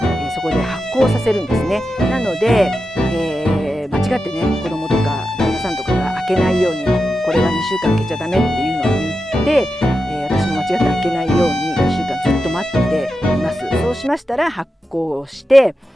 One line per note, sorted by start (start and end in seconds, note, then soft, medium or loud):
0.01 0.22 E2 medium
0.01 0.11 B2 medium
0.01 0.11 E3 medium
0.01 0.23 G3 medium
0.01 0.11 G3 medium
0.01 0.11 B3 medium
0.01 0.23 E4 medium
0.01 0.23 F#4 medium
0.01 0.11 F#4 medium
0.01 0.53 F#5 medium
0.51 0.72 B1 medium
0.51 0.60 B2 medium
0.51 0.60 E3 medium
0.51 0.72 G3 medium
0.51 0.61 G3 medium
0.51 0.61 B3 medium
0.51 0.72 E4 medium
0.51 0.72 F#4 medium
0.51 0.61 F#4 medium
0.51 1.03 E5 medium
1.00 1.21 A1 medium
1.00 1.09 E3 medium
1.00 1.10 A3 medium
1.00 1.22 C4 medium
1.00 1.10 C4 medium
1.00 1.22 E4 medium
1.00 1.10 E4 medium
1.00 1.22 A4 medium
1.00 1.49 D5 medium
1.50 1.71 E1 medium
1.50 1.59 E3 medium
1.50 1.59 A3 medium
1.50 1.71 C4 medium
1.50 1.60 C4 medium
1.50 1.71 E4 medium
1.50 1.60 E4 medium
1.50 1.71 A4 medium
1.50 2.01 C5 medium
1.98 2.19 B1 medium
1.98 2.09 B2 medium
1.98 2.09 E3 medium
1.98 2.09 G3 medium
1.98 2.20 B3 medium
1.98 2.09 B3 medium
1.98 2.20 E4 medium
1.98 2.09 E4 medium
1.98 2.20 G4 medium
1.98 2.50 E5 medium
2.47 2.68 B1 medium
2.47 2.57 B2 medium
2.47 2.57 E3 medium
2.47 2.57 G3 medium
2.47 2.68 B3 medium
2.47 2.57 B3 medium
2.47 2.68 E4 medium
2.47 2.57 E4 medium
2.47 2.69 G4 medium
2.47 2.74 F#5 loud
2.73 3.70 E5 medium
2.96 3.17 C2 medium
2.96 3.06 C3 medium
2.96 3.06 E3 medium
2.96 3.06 G3 medium
2.96 3.17 C4 medium
2.96 3.06 C4 medium
2.96 3.17 E4 medium
2.96 3.06 E4 loud
2.96 3.17 G4 medium
3.45 3.66 G1 medium
3.45 3.54 C3 medium
3.45 3.54 E3 medium
3.45 3.54 G3 medium
3.45 3.65 C4 medium
3.45 3.55 C4 medium
3.45 3.66 E4 medium
3.45 3.55 E4 medium
3.45 3.66 G4 medium
3.92 4.14 G1 loud
3.92 4.02 D3 medium
3.92 4.02 G3 medium
3.92 4.14 A3 medium
3.92 4.14 D4 medium
3.92 4.03 D4 medium
3.92 4.14 G4 medium
3.92 4.03 G4 medium
3.92 4.67 D5 medium
4.41 4.63 D2 medium
4.41 4.51 D3 medium
4.41 4.51 G3 medium
4.41 4.62 A3 medium
4.41 4.62 D4 medium
4.41 4.51 D4 medium
4.41 4.62 G4 medium
4.41 4.51 G4 medium
4.66 5.41 A5 medium
4.90 5.11 A1 medium
4.90 4.99 E3 medium
4.90 4.99 A3 medium
4.90 5.00 C4 loud
4.90 5.11 C4 medium
4.90 5.11 E4 medium
4.90 5.00 E4 loud
4.90 5.11 A4 medium
5.39 5.60 E1 medium
5.39 5.48 E3 medium
5.39 5.48 A3 medium
5.39 5.60 C4 medium
5.39 5.48 C4 medium
5.39 5.60 E4 medium
5.39 5.49 E4 medium
5.39 5.60 A4 medium
5.39 5.90 G5 medium
5.87 6.08 B1 medium
5.87 5.97 B2 medium
5.87 5.97 E3 medium
5.87 6.08 B3 medium
5.87 5.97 B3 medium
5.87 6.08 E4 medium
5.87 5.97 E4 medium
5.87 6.08 F#4 medium
5.87 5.97 F#4 medium
5.87 6.37 F#5 medium
6.36 6.57 F#1 medium
6.36 6.46 B2 medium
6.36 6.46 E3 medium
6.36 6.57 B3 medium
6.36 6.46 B3 medium
6.36 6.57 E4 medium
6.36 6.46 E4 medium
6.36 6.57 F#4 medium
6.36 6.46 F#4 medium
6.36 6.84 E5 medium
6.85 7.07 B1 medium
6.85 6.95 B2 medium
6.85 6.95 F#3 medium
6.85 7.07 B3 medium
6.85 6.95 B3 medium
6.85 7.07 D#4 medium
6.85 6.96 D#4 medium
6.85 7.07 F#4 medium
6.85 6.96 F#4 medium
6.85 7.36 D#5 medium
7.35 7.56 F#1 medium
7.35 7.45 B2 medium
7.35 7.45 F#3 medium
7.35 7.45 B3 medium
7.35 7.57 B3 medium
7.35 7.45 D#4 medium
7.35 7.57 D#4 medium
7.35 7.57 F#4 medium
7.35 7.45 F#4 medium
7.35 7.86 B5 medium
7.84 8.06 A1 medium
7.84 7.94 E3 medium
7.84 7.94 A3 medium
7.84 7.94 B3 medium
7.84 8.06 B3 medium
7.84 8.06 E4 medium
7.84 7.95 E4 medium
7.84 8.07 A4 medium
7.84 8.36 A5 medium
8.34 8.56 E1 medium
8.34 8.44 E3 medium
8.34 8.44 A3 medium
8.34 8.44 B3 medium
8.34 8.56 B3 medium
8.34 8.56 E4 medium
8.34 8.45 E4 medium
8.34 8.56 A4 medium
8.34 8.84 F#5 medium
8.83 9.05 G1 medium
8.83 8.93 B2 medium
8.83 8.93 D3 medium
8.83 8.93 G3 medium
8.83 9.05 B3 medium
8.83 8.93 B3 medium
8.83 9.05 D4 medium
8.83 9.05 G4 medium
8.83 8.94 G4 loud
8.83 9.33 E5 medium
9.32 9.54 D2 medium
9.32 9.42 B2 medium
9.32 9.42 D3 medium
9.32 9.43 G3 medium
9.32 9.54 B3 medium
9.32 9.43 B3 medium
9.32 9.54 D4 medium
9.32 9.54 G4 medium
9.32 9.43 G4 medium
9.32 9.83 D5 medium
9.81 10.03 C2 medium
9.81 9.91 C3 medium
9.81 9.91 E3 medium
9.81 9.91 G3 medium
9.81 9.91 C4 medium
9.81 10.03 C4 medium
9.81 10.03 E4 medium
9.81 9.91 E4 medium
9.81 10.03 G4 medium
9.81 10.31 F#5 medium
10.29 10.52 G1 medium
10.29 10.39 C3 medium
10.29 10.40 E3 medium
10.29 10.40 G3 medium
10.29 10.40 C4 medium
10.29 10.52 C4 medium
10.29 10.52 E4 medium
10.29 10.40 E4 medium
10.29 10.52 G4 medium
10.29 10.56 G5 medium
10.54 11.27 F#5 medium
10.80 11.01 B1 medium
10.80 10.89 B2 medium
10.80 10.89 D3 medium
10.80 11.00 B3 medium
10.80 10.89 B3 medium
10.80 11.00 D4 medium
10.80 10.89 D4 medium
10.80 11.01 F#4 medium
10.80 10.90 F#4 loud
11.27 11.49 F#1 medium
11.27 11.37 B2 medium
11.27 11.37 D3 medium
11.27 11.49 B3 medium
11.27 11.37 B3 medium
11.27 11.49 D4 medium
11.27 11.38 D4 medium
11.27 11.49 F#4 medium
11.27 11.38 F#4 medium
11.27 11.78 G5 loud
11.76 11.98 F#1 medium
11.76 11.86 C#3 medium
11.76 11.86 E3 loud
11.76 11.97 A#3 medium
11.76 11.86 A#3 medium
11.76 11.86 C#4 medium
11.76 11.98 E4 medium
11.76 11.86 F#4 medium
11.76 11.98 F#4 medium
11.76 12.27 F#5 medium
12.24 12.46 C#2 medium
12.24 12.34 C#3 medium
12.24 12.34 E3 medium
12.24 12.46 A#3 medium
12.24 12.34 A#3 medium
12.24 12.34 C#4 loud
12.24 12.46 E4 medium
12.24 12.46 F#4 medium
12.24 12.35 F#4 medium
12.24 12.76 E5 loud
12.73 12.94 B1 medium
12.73 12.83 B2 medium
12.73 12.83 F#3 medium
12.73 12.94 B3 medium
12.73 12.83 B3 medium
12.73 12.95 D#4 medium
12.73 12.83 D#4 medium
12.73 12.95 F#4 medium
12.73 12.83 F#4 loud
12.73 13.12 D#5 medium
13.11 13.24 B4 medium
13.22 13.43 F#1 medium
13.22 13.31 B2 medium
13.22 13.32 F#3 medium
13.22 13.43 B3 medium
13.22 13.32 B3 medium
13.22 13.43 D#4 medium
13.22 13.32 D#4 medium
13.22 13.43 F#4 medium
13.22 13.32 F#4 medium
13.22 13.61 D#5 medium
13.59 13.73 F#5 medium
13.71 13.92 E2 medium
13.71 13.80 B2 medium
13.71 13.80 E3 medium
13.71 13.92 G3 medium
13.71 13.80 G3 medium
13.71 13.80 B3 loud
13.71 13.92 E4 medium
13.71 13.92 F#4 medium
13.71 13.81 F#4 medium
13.71 14.07 E5 medium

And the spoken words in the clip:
えー、そこで発酵させるんですね。なので えー、間違ってね子供とか旦那さんとかが開けないようにここれは2週間開けちゃダメっていうのを言って、えー、私も間違って開けないように2週間ずっと待っています。そうしましたら発酵して、